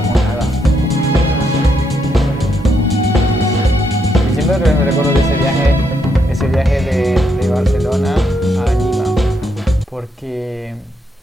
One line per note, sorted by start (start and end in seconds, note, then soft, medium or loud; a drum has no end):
0.00 0.12 G#2 medium
0.00 0.63 B2 medium
0.00 0.60 F#3 medium
0.00 0.61 A#3 medium
0.00 0.61 B3 medium
0.00 0.62 D#4 medium
0.00 0.63 G#4 medium
0.00 0.36 A#4 loud
0.00 0.63 F#5 loud
0.00 0.36 A#5 loud
0.00 closed hi-hat soft
0.00 high conga medium
0.15 0.33 G#2 medium
0.15 kick loud
0.15 snare loud
0.15 cowbell medium
0.15 muted conga soft
0.28 closed hi-hat soft
0.28 muted conga soft
0.41 0.58 C2 loud
0.41 closed hi-hat medium
0.41 high conga medium
0.41 low conga medium
0.53 closed hi-hat soft
0.63 0.83 C#2 loud
0.63 0.71 D#3 medium
0.63 2.61 G#3 medium
0.63 2.61 B3 medium
0.63 2.63 C#4 medium
0.63 2.62 D#4 medium
0.63 2.37 G#4 loud
0.63 2.63 B4 medium
0.63 2.63 C#5 medium
0.63 2.36 G#5 loud
0.63 kick loud
0.63 closed hi-hat medium
0.63 cowbell medium
0.63 low conga medium
0.69 2.63 E3 medium
0.78 closed hi-hat soft
0.78 high conga medium
0.90 1.00 C#3 medium
0.90 closed hi-hat medium
1.03 1.12 C#3 medium
1.03 closed hi-hat soft
1.15 1.33 C#2 loud
1.15 kick loud
1.15 snare medium
1.15 cowbell medium
1.15 high conga medium
1.28 closed hi-hat soft
1.40 1.50 C#3 medium
1.40 open hi-hat medium
1.40 low conga medium
1.53 1.62 C#3 loud
1.53 snare soft
1.53 closed hi-hat soft
1.64 1.82 C#2 medium
1.64 kick loud
1.64 closed hi-hat medium
1.64 cowbell medium
1.78 closed hi-hat soft
1.78 muted conga soft
1.90 2.00 C#3 medium
1.90 closed hi-hat medium
2.03 2.12 C#3 medium
2.03 closed hi-hat soft
2.03 high conga medium
2.15 2.32 C#3 loud
2.15 kick loud
2.15 snare loud
2.15 cowbell medium
2.40 2.58 G1 medium
2.40 closed hi-hat medium
2.40 high conga medium
2.40 low conga medium
2.53 closed hi-hat soft
2.64 2.83 G#1 loud
2.64 4.64 B2 medium
2.64 4.11 F#3 medium
2.64 4.12 A#3 medium
2.64 4.13 B3 medium
2.64 4.13 D#4 medium
2.64 4.37 F#4 loud
2.64 4.63 G#4 medium
2.64 4.37 F#5 loud
2.64 4.63 F#5 loud
2.64 kick loud
2.64 closed hi-hat medium
2.64 cowbell medium
2.64 low conga medium
2.79 high conga medium
2.90 3.00 G#2 loud
2.90 closed hi-hat medium
3.03 3.12 G#2 loud
3.03 closed hi-hat medium
3.15 3.33 G#1 loud
3.15 kick loud
3.15 snare loud
3.15 cowbell medium
3.15 muted conga soft
3.15 high conga medium
3.28 closed hi-hat soft
3.28 muted conga soft
3.40 3.50 G#2 medium
3.40 open hi-hat medium
3.40 low conga medium
3.53 3.62 G#2 medium
3.53 snare soft
3.53 closed hi-hat soft
3.65 3.83 G#1 medium
3.65 kick loud
3.65 closed hi-hat medium
3.65 cowbell medium
3.79 closed hi-hat soft
3.91 4.00 G#2 medium
3.91 closed hi-hat medium
4.04 4.12 G#2 medium
4.04 closed hi-hat soft
4.04 high conga medium
4.15 4.32 G#2 loud
4.15 4.65 F#3 medium
4.15 4.66 A#3 medium
4.15 4.65 B3 medium
4.15 4.66 F#4 medium
4.15 kick loud
4.15 snare loud
4.15 cowbell medium
4.15 muted conga soft
4.28 closed hi-hat soft
4.28 muted conga soft
4.40 4.58 C2 medium
4.40 closed hi-hat medium
4.40 high conga medium
4.40 low conga medium
4.53 closed hi-hat soft
4.64 4.83 C#2 loud
4.64 6.61 E3 medium
4.64 6.62 G#3 medium
4.64 6.62 B3 medium
4.64 6.64 C#4 medium
4.64 6.37 E4 loud
4.64 6.63 E4 medium
4.64 6.64 B4 medium
4.64 6.37 E5 loud
4.64 6.64 E5 medium
4.64 kick loud
4.64 closed hi-hat medium
4.64 cowbell medium
4.64 muted conga soft
4.64 low conga medium
4.79 muted conga soft
4.79 high conga medium
4.90 5.00 C#3 medium
4.90 closed hi-hat medium
4.90 cowbell medium
5.04 5.12 C#3 loud
5.04 closed hi-hat medium
5.15 5.33 C#2 loud
5.15 kick loud
5.15 snare loud
5.15 cowbell medium
5.15 muted conga soft
5.15 high conga medium
5.40 5.50 C#3 medium
5.40 open hi-hat medium
5.40 low conga medium
5.54 5.62 C#3 medium
5.54 snare soft
5.54 closed hi-hat soft
5.65 5.83 C#2 medium
5.65 kick loud
5.65 high tom medium
5.65 cowbell medium
5.65 muted conga soft
5.65 high conga medium
5.79 high tom medium
5.79 muted conga soft
5.91 6.00 C#3 medium
5.91 cowbell medium
6.04 6.12 C#3 medium
6.04 mid tom medium
6.04 high conga medium
6.15 6.33 E1 medium
6.15 kick loud
6.15 mid tom medium
6.15 cowbell medium
6.15 muted conga soft
6.40 6.58 F1 loud
6.40 floor tom loud
6.40 high conga medium
6.40 low conga medium
6.54 floor tom loud
6.66 6.83 F#1 medium
6.66 kick medium
6.66 crash medium
6.66 cowbell medium
6.78 closed hi-hat soft
6.78 high conga medium
6.91 7.00 F#2 loud
6.91 7.43 F#4 medium
6.91 closed hi-hat medium
7.04 7.12 F#2 medium
7.04 closed hi-hat soft
7.16 7.34 F#1 medium
7.16 kick loud
7.16 snare medium
7.16 cowbell medium
7.16 muted conga soft
7.16 high conga medium
7.29 closed hi-hat soft
7.41 7.68 F#2 medium
7.41 7.66 G#4 medium
7.41 closed hi-hat medium
7.41 low conga medium
7.55 closed hi-hat soft
7.66 7.84 F#1 medium
7.66 8.18 G#4 medium
7.66 kick loud
7.66 closed hi-hat medium
7.66 cowbell medium
7.66 muted conga soft
7.66 high conga medium
7.80 closed hi-hat soft
7.80 muted conga soft
7.92 8.09 F#2 medium
7.92 closed hi-hat medium
8.04 closed hi-hat soft
8.04 high conga medium
8.16 8.34 F#1 medium
8.16 8.68 A#4 medium
8.16 kick medium
8.16 snare loud
8.16 cowbell medium
8.16 muted conga soft
8.30 closed hi-hat soft
8.30 muted conga soft
8.42 8.59 F#2 loud
8.42 open hi-hat medium
8.42 high conga medium
8.42 low conga medium
8.54 closed hi-hat soft
8.66 8.84 G#1 medium
8.66 9.42 F#4 loud
8.66 kick medium
8.66 closed hi-hat medium
8.66 cowbell medium
8.79 closed hi-hat soft
8.79 high conga medium
8.92 9.01 G#2 medium
8.92 closed hi-hat medium
9.05 9.14 G#2 medium
9.05 closed hi-hat soft
9.16 9.35 G#1 medium
9.16 kick loud
9.16 snare medium
9.16 cowbell medium
9.16 muted conga soft
9.16 high conga medium
9.30 closed hi-hat soft
9.42 9.60 G#2 medium
9.42 closed hi-hat medium
9.42 low conga medium
9.56 snare soft
9.56 closed hi-hat soft
9.67 9.84 G#1 medium
9.67 kick loud
9.67 closed hi-hat medium
9.67 cowbell medium
9.67 muted conga soft
9.67 high conga medium
9.81 closed hi-hat soft
9.81 muted conga soft